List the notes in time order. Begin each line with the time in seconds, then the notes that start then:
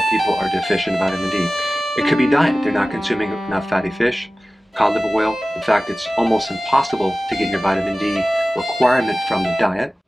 Already playing: A5
0.19 G5
0.63 F5
0.86 E5
1.09 D5
2.01 D4
2.46 C4
2.92 G3
4.75 E5
5.19 C5
5.42 E5
5.62 D5
6.06 E5
6.27 G5
6.47 F5
6.89 G5
7.32 F5
7.54 D5
7.74 E5
7.95 D5
8.16 E5
8.59 F5
8.82 A5
9.02 G5
9.44 E5